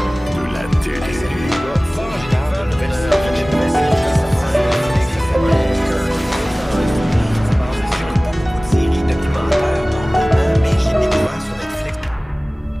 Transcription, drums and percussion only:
0.16 closed hi-hat soft
0.32 closed hi-hat medium
0.55 closed hi-hat medium
0.72 kick loud
0.72 closed hi-hat medium
0.95 closed hi-hat medium
1.13 closed hi-hat soft
1.51 clap loud
1.51 closed hi-hat medium
1.76 kick loud
1.76 closed hi-hat medium
1.93 open hi-hat medium
2.32 kick loud
2.32 closed hi-hat medium
2.55 closed hi-hat medium
2.72 closed hi-hat medium
2.95 closed hi-hat soft
3.12 clap loud
3.12 closed hi-hat medium
3.35 closed hi-hat soft
3.52 closed hi-hat medium
3.75 closed hi-hat medium
3.92 kick loud
3.92 closed hi-hat medium
4.15 kick loud
4.15 closed hi-hat medium
4.32 kick medium
4.32 closed hi-hat soft
4.72 clap loud
4.72 closed hi-hat medium
4.96 kick loud
4.96 closed hi-hat medium
5.13 closed hi-hat medium
5.52 kick loud
5.52 closed hi-hat medium
5.75 closed hi-hat medium
5.92 closed hi-hat medium
6.15 closed hi-hat soft
6.32 clap loud
6.32 closed hi-hat medium
6.56 closed hi-hat medium
6.72 closed hi-hat medium
6.95 closed hi-hat medium
7.12 kick loud
7.12 closed hi-hat medium
7.35 closed hi-hat medium
7.52 kick loud
7.52 closed hi-hat soft
7.91 clap loud
7.91 closed hi-hat medium
8.16 kick medium
8.16 closed hi-hat medium
8.33 open hi-hat medium
8.72 kick loud
8.72 closed hi-hat medium
8.95 closed hi-hat medium
9.12 closed hi-hat medium
9.34 closed hi-hat soft
9.52 clap loud
9.52 closed hi-hat medium
9.75 closed hi-hat soft
9.92 closed hi-hat medium
10.15 closed hi-hat medium
10.32 kick medium
10.32 closed hi-hat medium
10.55 kick loud
10.55 closed hi-hat medium
10.72 kick medium
10.72 closed hi-hat soft
11.11 clap loud
11.11 closed hi-hat medium

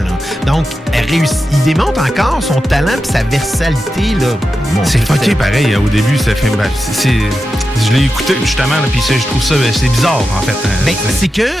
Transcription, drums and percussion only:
0.09 closed hi-hat medium
0.20 open hi-hat medium
0.31 cross-stick medium
0.31 closed hi-hat medium
0.42 kick loud
0.42 closed hi-hat medium
0.53 closed hi-hat medium
0.64 open hi-hat medium
0.76 closed hi-hat medium
0.87 kick loud
0.87 closed hi-hat medium
0.98 cross-stick medium
0.98 closed hi-hat medium
1.09 open hi-hat medium
1.20 closed hi-hat medium
1.31 kick loud
1.31 closed hi-hat medium
1.42 closed hi-hat medium
1.53 open hi-hat loud
1.64 closed hi-hat medium
1.76 kick loud
1.76 closed hi-hat medium
1.87 closed hi-hat medium
1.98 open hi-hat medium
2.09 cross-stick medium
2.09 closed hi-hat medium
2.20 kick loud
2.20 closed hi-hat medium
2.31 closed hi-hat medium
2.42 open hi-hat loud
2.53 closed hi-hat medium
2.64 kick loud
2.64 closed hi-hat medium
2.76 closed hi-hat medium
2.87 open hi-hat medium
2.98 cross-stick medium
2.98 closed hi-hat medium
3.09 kick loud
3.09 closed hi-hat medium
3.20 closed hi-hat medium
3.31 open hi-hat loud
3.42 closed hi-hat medium
3.53 kick loud
3.53 closed hi-hat medium
3.64 closed hi-hat medium
3.76 open hi-hat medium
3.87 cross-stick medium
3.87 closed hi-hat medium
3.98 kick loud
3.98 closed hi-hat medium
4.09 closed hi-hat medium
4.20 open hi-hat loud
4.31 closed hi-hat medium
4.42 kick loud
4.42 closed hi-hat medium
4.53 cross-stick medium
4.53 closed hi-hat medium
4.64 open hi-hat medium
4.76 closed hi-hat medium
4.87 kick loud
4.87 closed hi-hat medium
4.98 closed hi-hat medium
5.09 open hi-hat loud
5.20 closed hi-hat medium
5.31 kick loud
5.31 closed hi-hat medium
5.42 closed hi-hat medium
5.53 open hi-hat medium
5.64 cross-stick medium
5.64 closed hi-hat medium
5.76 kick loud
5.76 closed hi-hat medium
5.87 closed hi-hat medium
5.98 open hi-hat loud
6.09 closed hi-hat medium
6.20 kick loud
6.20 closed hi-hat medium
6.31 closed hi-hat medium
6.42 open hi-hat medium
6.53 cross-stick medium
6.53 closed hi-hat medium
6.64 kick loud
6.64 snare soft
6.64 closed hi-hat medium
6.76 closed hi-hat medium
6.87 open hi-hat loud
6.98 snare soft
6.98 closed hi-hat medium
7.09 kick loud
7.09 closed hi-hat medium
7.20 closed hi-hat medium
7.31 snare medium
7.31 open hi-hat medium
7.42 closed hi-hat medium
7.53 kick loud
7.53 snare medium
7.53 closed hi-hat medium
7.64 closed hi-hat medium
7.76 open hi-hat loud
7.87 closed hi-hat medium
7.98 kick loud
7.98 closed hi-hat medium
8.09 closed hi-hat medium
8.20 snare medium
8.20 open hi-hat medium
8.31 closed hi-hat medium
8.42 kick loud
8.42 snare medium
8.42 closed hi-hat medium
8.53 closed hi-hat medium
8.64 open hi-hat loud
8.76 closed hi-hat medium
8.87 kick loud
8.87 closed hi-hat medium
8.98 closed hi-hat medium
9.09 snare medium
9.09 open hi-hat medium
9.20 closed hi-hat medium
9.31 kick loud
9.31 snare medium
9.31 closed hi-hat medium
9.42 closed hi-hat medium
9.53 open hi-hat loud
9.64 snare medium
9.64 closed hi-hat medium
9.76 kick loud
9.76 closed hi-hat medium
9.87 closed hi-hat medium
9.98 snare medium
9.98 open hi-hat medium
10.09 closed hi-hat medium
10.20 kick loud
10.20 snare medium
10.20 closed hi-hat medium
10.31 closed hi-hat medium
10.42 snare medium
10.42 open hi-hat loud
10.53 closed hi-hat medium
10.64 kick loud
10.64 snare medium
10.64 closed hi-hat medium
10.76 closed hi-hat medium
10.87 snare medium
10.87 open hi-hat medium
10.98 closed hi-hat medium
11.09 kick loud
11.09 snare medium
11.09 closed hi-hat medium
11.20 closed hi-hat medium

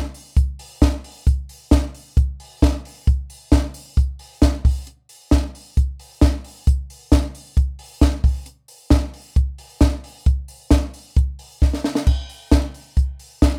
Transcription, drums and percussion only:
0.14 open hi-hat medium
0.37 kick loud
0.37 closed hi-hat medium
0.59 open hi-hat medium
0.82 kick loud
0.82 snare loud
0.82 closed hi-hat medium
1.04 open hi-hat medium
1.27 kick loud
1.27 closed hi-hat medium
1.49 open hi-hat medium
1.71 kick loud
1.71 snare loud
1.71 closed hi-hat medium
1.94 open hi-hat medium
2.17 kick loud
2.17 closed hi-hat medium
2.40 open hi-hat medium
2.62 kick loud
2.62 snare loud
2.62 closed hi-hat medium
2.85 open hi-hat medium
3.07 kick loud
3.07 closed hi-hat medium
3.30 open hi-hat medium
3.52 kick loud
3.52 snare loud
3.52 closed hi-hat medium
3.74 open hi-hat medium
3.97 kick loud
3.97 closed hi-hat medium
4.19 open hi-hat medium
4.42 kick loud
4.42 snare loud
4.42 closed hi-hat medium
4.65 kick loud
4.65 open hi-hat medium
4.87 closed hi-hat medium
5.09 open hi-hat medium
5.31 kick loud
5.31 snare loud
5.31 closed hi-hat medium
5.55 open hi-hat medium
5.77 kick loud
5.77 closed hi-hat medium
5.99 open hi-hat medium
6.21 kick loud
6.21 snare loud
6.21 closed hi-hat medium
6.44 open hi-hat medium
6.67 kick loud
6.67 closed hi-hat medium
6.90 open hi-hat medium
7.12 kick loud
7.12 snare loud
7.12 closed hi-hat medium
7.35 open hi-hat medium
7.57 kick loud
7.57 closed hi-hat medium
7.79 open hi-hat medium
8.01 kick loud
8.01 snare loud
8.01 closed hi-hat medium
8.24 kick loud
8.24 open hi-hat medium
8.46 closed hi-hat medium
8.68 open hi-hat medium
8.90 kick loud
8.90 snare loud
8.90 closed hi-hat medium
9.14 open hi-hat medium
9.36 kick loud
9.36 closed hi-hat medium
9.58 open hi-hat medium
9.81 kick loud
9.81 snare loud
9.81 closed hi-hat medium
10.04 open hi-hat medium
10.26 kick loud
10.26 closed hi-hat medium
10.48 open hi-hat medium
10.71 kick loud
10.71 snare loud
10.71 closed hi-hat medium
10.94 open hi-hat medium
11.16 kick loud
11.16 closed hi-hat medium
11.39 open hi-hat medium
11.62 kick loud
11.62 snare medium
11.73 snare medium
11.84 snare medium
11.95 snare medium
12.07 kick loud
12.07 crash medium
12.29 open hi-hat medium
12.52 kick loud
12.52 snare loud
12.52 closed hi-hat medium
12.74 open hi-hat medium
12.97 kick loud
12.97 closed hi-hat medium
13.19 open hi-hat medium
13.42 kick loud
13.42 snare loud
13.42 closed hi-hat medium

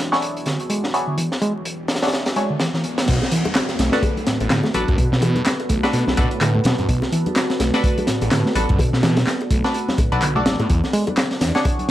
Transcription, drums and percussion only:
0.13 snare medium
0.22 closed hi-hat medium
0.37 closed hi-hat soft
0.46 snare medium
0.46 closed hi-hat medium
0.60 closed hi-hat soft
0.70 closed hi-hat medium
0.84 snare soft
0.94 closed hi-hat medium
1.18 closed hi-hat medium
1.32 snare medium
1.42 closed hi-hat medium
1.65 closed hi-hat medium
1.88 snare medium
1.88 closed hi-hat medium
1.95 snare medium
1.95 closed hi-hat medium
2.02 snare medium
2.02 closed hi-hat medium
2.07 snare medium
2.07 closed hi-hat medium
2.12 snare loud
2.12 closed hi-hat medium
2.26 snare loud
2.26 closed hi-hat medium
2.36 closed hi-hat medium
2.60 snare loud
2.60 closed hi-hat medium
2.74 snare soft
2.84 closed hi-hat medium
2.98 snare loud
2.98 closed hi-hat medium
3.07 kick loud
3.07 closed hi-hat soft
3.07 closed hi-hat medium
3.07 crash medium
3.22 snare soft
3.22 high bongo medium
3.31 closed hi-hat medium
3.45 closed hi-hat soft
3.45 high bongo medium
3.45 high conga medium
3.55 snare loud
3.55 clap loud
3.55 closed hi-hat soft
3.55 closed hi-hat medium
3.69 snare soft
3.69 closed hi-hat soft
3.79 snare medium
3.79 closed hi-hat medium
3.79 high bongo soft
3.92 snare medium
3.92 closed hi-hat soft
4.03 kick loud
4.03 closed hi-hat medium
4.03 closed hi-hat soft
4.03 high bongo medium
4.17 closed hi-hat soft
4.17 high conga medium
4.27 snare medium
4.27 closed hi-hat medium
4.40 closed hi-hat soft
4.40 high bongo medium
4.50 snare loud
4.50 clap loud
4.50 closed hi-hat medium
4.50 closed hi-hat soft
4.64 snare soft
4.64 high bongo medium
4.74 closed hi-hat medium
4.74 high conga medium
4.88 kick loud
4.88 closed hi-hat soft
4.98 kick loud
4.98 closed hi-hat medium
4.98 closed hi-hat soft
4.98 high bongo medium
5.13 snare medium
5.22 closed hi-hat medium
5.22 high bongo medium
5.35 closed hi-hat soft
5.35 high conga loud
5.45 snare loud
5.45 clap loud
5.45 closed hi-hat medium
5.45 closed hi-hat soft
5.60 closed hi-hat soft
5.60 high bongo medium
5.69 kick medium
5.69 closed hi-hat medium
5.83 snare soft
5.83 closed hi-hat soft
5.83 high bongo medium
5.93 closed hi-hat soft
5.93 closed hi-hat medium
6.07 snare medium
6.07 high conga medium
6.17 kick loud
6.17 closed hi-hat medium
6.17 high bongo medium
6.31 closed hi-hat soft
6.41 clap loud
6.41 closed hi-hat loud
6.41 closed hi-hat soft
6.41 high bongo medium
6.55 low conga medium
6.64 snare loud
6.64 closed hi-hat medium
6.64 high conga loud
6.78 closed hi-hat soft
6.78 high bongo medium
6.89 kick loud
6.89 closed hi-hat soft
6.89 closed hi-hat medium
7.02 snare soft
7.02 high bongo medium
7.12 closed hi-hat medium
7.26 closed hi-hat soft
7.26 high conga medium
7.36 snare loud
7.36 clap loud
7.36 closed hi-hat soft
7.36 closed hi-hat medium
7.36 high bongo medium
7.50 snare medium
7.50 closed hi-hat soft
7.60 snare soft
7.60 closed hi-hat medium
7.60 high bongo medium
7.74 snare medium
7.74 closed hi-hat soft
7.84 kick loud
7.84 closed hi-hat soft
7.84 closed hi-hat medium
7.98 closed hi-hat soft
7.98 high bongo medium
7.98 high conga medium
8.07 snare medium
8.07 closed hi-hat medium
8.21 closed hi-hat soft
8.21 high bongo medium
8.31 snare loud
8.31 clap loud
8.31 closed hi-hat loud
8.31 closed hi-hat soft
8.46 snare soft
8.55 closed hi-hat medium
8.55 high bongo soft
8.55 high conga loud
8.69 kick loud
8.69 closed hi-hat soft
8.79 kick loud
8.79 closed hi-hat soft
8.79 closed hi-hat medium
8.79 high bongo medium
8.93 snare medium
9.03 snare loud
9.03 closed hi-hat medium
9.16 snare loud
9.16 closed hi-hat medium
9.16 closed hi-hat soft
9.16 high bongo soft
9.16 high conga loud
9.27 snare loud
9.27 clap loud
9.27 closed hi-hat soft
9.27 closed hi-hat medium
9.41 closed hi-hat soft
9.41 high bongo medium
9.51 kick medium
9.51 closed hi-hat medium
9.64 snare medium
9.64 closed hi-hat soft
9.74 closed hi-hat soft
9.74 closed hi-hat medium
9.74 high bongo soft
9.89 snare medium
9.89 high conga medium
9.98 kick loud
9.98 closed hi-hat medium
9.98 high bongo medium
10.12 closed hi-hat soft
10.22 clap loud
10.22 closed hi-hat soft
10.22 closed hi-hat loud
10.36 high bongo medium
10.36 low conga medium
10.46 snare loud
10.46 closed hi-hat medium
10.46 high conga loud
10.60 closed hi-hat soft
10.60 high bongo medium
10.70 kick loud
10.70 closed hi-hat medium
10.70 closed hi-hat soft
10.84 snare soft
10.84 high bongo soft
10.93 closed hi-hat medium
10.93 open hi-hat medium
11.07 closed hi-hat soft
11.07 high bongo medium
11.07 high conga loud
11.17 snare loud
11.17 clap loud
11.17 closed hi-hat medium
11.17 closed hi-hat soft
11.31 snare medium
11.31 open hi-hat soft
11.41 snare soft
11.41 closed hi-hat medium
11.41 open hi-hat medium
11.41 high bongo soft
11.55 snare medium
11.55 closed hi-hat soft
11.65 kick loud
11.65 closed hi-hat soft
11.65 closed hi-hat medium
11.65 high bongo medium
11.79 closed hi-hat soft
11.79 high conga medium

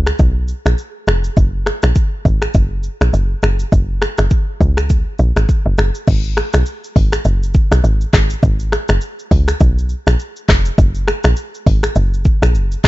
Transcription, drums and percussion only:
0.07 finger snap medium
0.07 cross-stick medium
0.07 shaker medium
0.19 kick medium
0.19 shaker medium
0.48 shaker medium
0.66 finger snap medium
0.66 cross-stick medium
0.66 shaker medium
0.78 shaker medium
1.07 finger snap medium
1.07 cross-stick loud
1.07 shaker medium
1.24 shaker medium
1.37 kick loud
1.37 shaker medium
1.66 finger snap medium
1.66 cross-stick medium
1.66 shaker medium
1.82 finger snap medium
1.82 cross-stick medium
1.82 shaker medium
1.95 kick loud
1.95 shaker medium
2.25 kick medium
2.25 shaker soft
2.42 finger snap medium
2.42 cross-stick medium
2.42 shaker medium
2.54 kick medium
2.54 shaker medium
2.83 shaker medium
3.01 finger snap medium
3.01 cross-stick medium
3.01 shaker medium
3.13 shaker medium
3.43 finger snap medium
3.43 cross-stick loud
3.43 shaker medium
3.59 shaker medium
3.72 kick loud
3.72 shaker medium
4.02 finger snap medium
4.02 cross-stick loud
4.02 shaker medium
4.18 finger snap medium
4.18 cross-stick medium
4.18 shaker medium
4.30 kick loud
4.30 shaker medium
4.61 kick medium
4.61 shaker soft
4.77 finger snap medium
4.77 cross-stick medium
4.77 shaker medium
4.89 kick medium
4.89 shaker medium
5.19 shaker medium
5.36 finger snap medium
5.36 cross-stick medium
5.36 shaker medium
5.49 kick medium
5.49 shaker medium
5.78 finger snap medium
5.78 cross-stick loud
5.78 shaker medium
5.95 shaker medium
6.07 kick loud
6.07 crash medium
6.07 shaker medium
6.24 shaker medium
6.37 finger snap medium
6.37 cross-stick loud
6.37 shaker medium
6.53 finger snap medium
6.53 cross-stick medium
6.53 shaker loud
6.66 shaker medium
6.84 shaker medium
6.96 kick medium
6.96 open hi-hat medium
6.96 shaker soft
7.12 finger snap medium
7.12 cross-stick medium
7.12 shaker loud
7.25 shaker medium
7.43 shaker medium
7.54 kick loud
7.54 shaker medium
7.72 finger snap medium
7.72 cross-stick medium
7.72 shaker medium
7.84 shaker medium
8.01 shaker medium
8.13 finger snap medium
8.13 kick loud
8.13 cross-stick loud
8.13 clap loud
8.13 open hi-hat medium
8.13 shaker medium
8.30 shaker loud
8.43 kick loud
8.43 shaker medium
8.59 shaker medium
8.72 finger snap medium
8.72 cross-stick loud
8.72 shaker medium
8.88 finger snap medium
8.88 cross-stick loud
8.88 shaker loud
9.01 shaker medium
9.19 shaker medium
9.31 kick medium
9.31 open hi-hat medium
9.31 shaker soft
9.48 finger snap medium
9.48 cross-stick medium
9.48 shaker loud
9.60 kick medium
9.60 shaker medium
9.78 shaker medium
9.89 shaker medium
10.07 finger snap medium
10.07 cross-stick medium
10.07 shaker medium
10.19 shaker medium
10.36 shaker medium
10.48 finger snap medium
10.48 kick loud
10.48 cross-stick loud
10.48 clap loud
10.48 open hi-hat medium
10.48 shaker medium
10.65 shaker loud
10.78 kick loud
10.78 shaker medium
10.95 shaker medium
11.08 finger snap medium
11.08 cross-stick loud
11.08 shaker medium
11.24 finger snap medium
11.24 cross-stick loud
11.24 shaker loud
11.36 shaker medium
11.54 shaker medium
11.66 kick medium
11.66 open hi-hat medium
11.66 shaker soft
11.83 finger snap medium
11.83 cross-stick medium
11.83 shaker loud
11.95 shaker medium
12.14 shaker medium
12.25 kick loud
12.25 shaker medium
12.43 finger snap medium
12.43 cross-stick medium
12.43 shaker medium
12.55 shaker medium
12.72 shaker medium
12.84 kick loud
12.84 open hi-hat medium
12.84 shaker medium

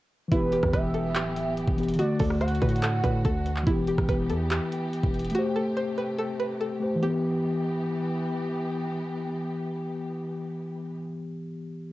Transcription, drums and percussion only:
0.31 kick loud
0.31 closed hi-hat medium
0.52 closed hi-hat medium
0.63 kick loud
0.63 cross-stick medium
0.73 kick loud
0.73 cross-stick medium
0.73 closed hi-hat medium
0.94 closed hi-hat medium
1.15 clap loud
1.15 closed hi-hat medium
1.36 closed hi-hat medium
1.57 closed hi-hat medium
1.68 kick medium
1.78 closed hi-hat medium
1.83 closed hi-hat medium
1.89 closed hi-hat medium
1.94 closed hi-hat medium
1.99 closed hi-hat medium
2.20 kick medium
2.20 open hi-hat medium
2.31 cross-stick medium
2.41 cross-stick medium
2.41 closed hi-hat soft
2.48 closed hi-hat medium
2.55 closed hi-hat medium
2.62 kick loud
2.62 closed hi-hat medium
2.69 closed hi-hat medium
2.76 closed hi-hat medium
2.83 clap loud
2.83 closed hi-hat medium
3.04 kick loud
3.04 closed hi-hat medium
3.25 kick loud
3.25 closed hi-hat medium
3.46 closed hi-hat medium
3.56 clap medium
3.67 kick loud
3.67 closed hi-hat medium
3.87 closed hi-hat medium
3.98 kick loud
3.98 cross-stick medium
4.09 kick loud
4.09 cross-stick medium
4.09 closed hi-hat medium
4.30 closed hi-hat medium
4.51 clap loud
4.51 closed hi-hat medium
4.72 closed hi-hat medium
4.93 closed hi-hat medium
5.03 kick loud
5.14 closed hi-hat medium
5.19 closed hi-hat medium
5.24 closed hi-hat medium
5.30 closed hi-hat medium

